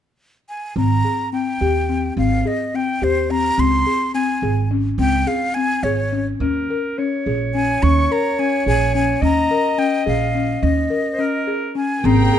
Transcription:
0.49 0.75 G#5 medium
0.76 1.00 G#1 medium
0.76 0.92 C4 medium
0.76 1.29 A#5 medium
1.05 1.20 G#4 medium
1.33 1.48 C4 medium
1.33 2.14 G5 medium
1.61 2.09 D#2 medium
1.61 1.77 G4 medium
1.89 2.05 C4 medium
2.17 2.41 G#1 medium
2.17 2.33 C4 medium
2.17 2.49 F5 medium
2.45 2.61 G#4 medium
2.45 2.77 D#5 medium
2.74 2.90 C4 medium
2.74 3.05 G5 medium
3.02 3.50 D#2 medium
3.02 3.17 G4 medium
3.02 3.32 C5 medium
3.31 3.46 C4 medium
3.31 3.61 A#5 medium
3.58 3.82 C#2 medium
3.58 3.74 C4 medium
3.58 4.14 C6 loud
3.86 4.02 G#4 medium
4.14 4.30 C4 medium
4.14 4.68 G#5 medium
4.42 4.91 G#1 medium
4.42 4.58 G#4 medium
4.71 4.86 C#4 medium
4.98 5.23 C#2 medium
4.98 5.14 C4 medium
4.98 5.29 G5 medium
5.27 5.43 G#4 medium
5.27 5.56 F5 medium
5.54 5.72 C4 medium
5.54 5.85 G#5 medium
5.83 6.32 G#1 medium
5.83 6.00 G#4 medium
5.83 6.26 C#5 medium
6.12 6.28 C#4 medium
6.40 6.65 D#2 medium
6.40 6.57 C#4 medium
6.40 7.00 A#4 medium
6.70 6.86 A#4 medium
6.98 7.14 C#4 medium
6.98 9.23 C#5 medium
7.26 7.74 A#1 medium
7.26 7.42 G#4 medium
7.54 7.70 C#4 medium
7.54 7.84 G#5 medium
7.83 8.06 D#2 medium
7.83 7.98 C#4 medium
7.83 8.13 C#6 medium
8.11 8.26 A#4 medium
8.11 8.41 A#5 medium
8.39 8.54 C#4 medium
8.39 8.67 G#5 medium
8.66 9.14 A#1 medium
8.66 8.82 G#4 medium
8.66 8.93 G#5 medium
8.95 9.10 C#4 medium
8.95 9.21 G#5 medium
9.22 9.46 D#2 loud
9.22 9.38 C#4 medium
9.22 10.92 D#5 medium
9.22 9.80 A#5 medium
9.51 9.66 A#4 medium
9.78 9.94 C#4 medium
9.78 10.06 G5 medium
10.06 10.55 A#1 medium
10.06 10.21 G#4 medium
10.06 10.65 F5 medium
10.35 10.50 C#4 medium
10.63 10.87 D#2 medium
10.63 10.78 C#4 medium
10.63 11.53 D#5 medium
10.90 11.06 A#4 medium
11.12 11.21 C5 medium
11.19 11.34 C#4 medium
11.19 11.76 A#4 medium
11.47 11.63 G#4 medium
11.75 11.91 C#4 medium
11.75 12.07 G#5 medium
12.01 12.28 G#1 medium
12.01 12.39 C3 medium
12.01 12.39 A#3 medium
12.01 12.19 C4 medium
12.01 12.39 G#4 medium
12.01 12.39 G5 medium
12.05 12.39 A#5 medium
12.33 12.39 G#4 medium

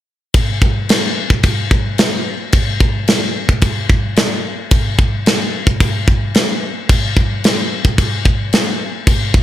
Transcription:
0.34 kick loud
0.34 crash medium
0.62 kick medium
0.89 snare loud
0.89 crash medium
1.30 kick medium
1.43 kick loud
1.43 crash medium
1.71 kick medium
1.98 snare loud
1.98 crash medium
2.52 kick loud
2.52 crash medium
2.80 kick medium
3.07 snare loud
3.07 crash medium
3.49 kick medium
3.61 kick loud
3.61 crash medium
3.90 kick medium
4.16 snare loud
4.16 crash medium
4.71 kick loud
4.71 crash medium
4.99 kick medium
5.26 snare loud
5.26 crash medium
5.67 kick medium
5.80 kick loud
5.80 crash medium
6.08 kick medium
6.34 snare loud
6.34 crash medium
6.89 kick loud
6.89 crash medium
7.17 kick medium
7.44 snare loud
7.44 crash medium
7.85 kick medium
7.98 kick medium
7.98 crash medium
8.25 kick medium
8.53 snare loud
8.53 crash medium
9.07 kick loud
9.07 crash medium
9.34 kick medium

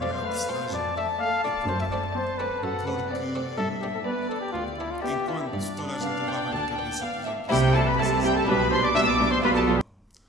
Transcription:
0.00 0.13 F2 soft
0.00 0.14 F2 medium
0.00 0.36 A3 soft
0.00 0.36 C4 soft
0.00 0.36 F4 soft
0.00 0.13 D5 medium
0.00 0.70 F5 medium
0.13 0.27 C5 medium
0.23 0.60 A3 medium
0.23 0.52 B4 medium
0.23 0.59 F5 medium
0.49 0.66 A3 soft
0.49 0.66 C4 soft
0.49 0.66 F4 soft
0.49 0.73 C5 medium
0.71 1.10 F2 medium
0.71 1.09 F2 soft
0.71 0.96 D5 medium
0.71 2.59 A5 medium
0.97 1.31 A3 soft
0.97 1.31 D4 soft
0.97 1.07 E5 medium
1.19 1.56 A3 medium
1.19 1.55 D5 medium
1.19 1.43 F5 loud
1.44 1.61 A3 soft
1.44 1.62 D4 soft
1.44 1.66 D5 medium
1.67 2.05 F#2 medium
1.67 2.05 F#2 soft
1.67 1.79 C5 medium
1.80 1.85 E5 medium
1.91 2.26 A3 soft
1.91 2.27 C4 soft
1.91 2.27 D4 soft
1.91 2.02 D5 medium
2.13 2.51 C4 medium
2.13 2.40 C5 medium
2.13 2.50 D5 soft
2.38 2.56 A3 soft
2.38 2.57 C4 soft
2.38 2.57 D4 soft
2.38 2.65 B4 medium
2.63 3.01 F#2 medium
2.63 3.00 F#2 soft
2.63 2.87 A4 medium
2.63 3.11 F#5 medium
2.85 3.21 A3 soft
2.85 3.22 C4 soft
2.85 3.22 D4 soft
2.85 3.10 B4 medium
3.10 3.46 C4 medium
3.10 3.46 D5 medium
3.10 3.59 D5 medium
3.35 3.52 A3 soft
3.35 3.52 C4 soft
3.35 3.53 D4 soft
3.57 3.96 G2 medium
3.57 3.95 G2 soft
3.57 3.68 A4 medium
3.57 4.06 E5 medium
3.81 4.18 B3 soft
3.81 4.18 D4 soft
3.81 3.87 G4 medium
3.94 4.00 A4 medium
4.05 4.42 B3 soft
4.05 4.29 B4 medium
4.05 4.42 D5 soft
4.05 5.02 D5 medium
4.29 4.48 B3 soft
4.29 4.49 D4 soft
4.29 4.40 A4 medium
4.41 4.52 G4 medium
4.52 4.93 D2 medium
4.52 4.93 D2 soft
4.52 4.64 F4 medium
4.78 5.15 B3 soft
4.78 5.15 D4 soft
4.78 4.92 E4 medium
4.90 5.02 F4 medium
5.02 5.41 B3 medium
5.02 5.29 G4 medium
5.02 5.39 D5 medium
5.02 5.52 E5 medium
5.28 5.46 B3 soft
5.28 5.47 D4 soft
5.28 5.39 F4 medium
5.40 5.45 E4 medium
5.52 5.92 G2 medium
5.52 5.91 G2 soft
5.52 6.99 D4 medium
5.52 7.23 D5 medium
5.78 6.14 B3 soft
5.78 6.14 D4 soft
6.03 6.40 B3 medium
6.03 6.26 F5 medium
6.27 6.46 B3 soft
6.27 6.46 D4 soft
6.27 6.52 G5 medium
6.51 6.91 D2 medium
6.51 6.91 D2 soft
6.51 6.77 A5 medium
6.76 7.14 B3 soft
6.76 7.14 D4 soft
6.76 7.01 G5 soft
7.02 7.39 B3 soft
7.02 7.27 F5 medium
7.24 7.45 B3 soft
7.24 7.45 D4 soft
7.24 7.32 E5 medium
7.48 7.95 C2 medium
7.48 7.94 C3 loud
7.48 7.91 C3 medium
7.48 7.59 G3 medium
7.48 8.44 C4 medium
7.48 7.56 E4 medium
7.48 8.45 E4 medium
7.48 7.76 G4 medium
7.48 7.74 G5 loud
7.72 7.80 E4 medium
7.72 7.88 A4 medium
7.72 7.88 A5 medium
7.77 7.85 G3 medium
7.87 8.01 B4 medium
7.87 8.00 B5 medium
7.98 8.43 C2 medium
7.98 8.42 C3 medium
7.98 8.39 C3 medium
7.98 8.08 G3 medium
7.98 8.06 E4 medium
7.98 8.22 A4 medium
7.98 8.24 A5 medium
8.22 8.32 G3 medium
8.22 8.30 E4 medium
8.22 8.37 G4 medium
8.22 8.36 G5 loud
8.35 8.47 A4 medium
8.35 8.49 A5 medium
8.45 8.90 B2 medium
8.45 8.87 B2 medium
8.45 8.56 G3 medium
8.45 9.40 D4 medium
8.45 8.55 D4 medium
8.45 9.41 G4 medium
8.45 8.70 B4 medium
8.49 8.91 B1 medium
8.49 8.72 B5 loud
8.71 8.81 G3 medium
8.71 8.80 D4 medium
8.71 8.82 C5 medium
8.71 8.85 C6 loud
8.83 8.89 D5 medium
8.83 8.97 D6 medium
8.95 9.39 B1 medium
8.95 9.39 B2 medium
8.95 9.36 B2 medium
8.95 9.05 G3 medium
8.95 9.03 D4 medium
8.95 9.01 E5 loud
8.95 9.09 E6 loud
9.06 9.33 D5 medium
9.06 9.33 D6 loud
9.20 9.28 G3 medium
9.20 9.28 D4 medium
9.31 9.43 C5 medium
9.31 9.37 C6 medium
9.42 9.81 B1 medium
9.42 9.81 B2 loud
9.42 9.81 B2 medium
9.42 9.52 G3 medium
9.42 9.81 F4 medium
9.42 9.51 F4 medium
9.42 9.81 G4 medium
9.42 9.49 B4 medium
9.42 9.50 B5 loud
9.54 9.80 A4 medium
9.54 9.64 A5 medium
9.68 9.76 G3 medium
9.68 9.76 F4 medium

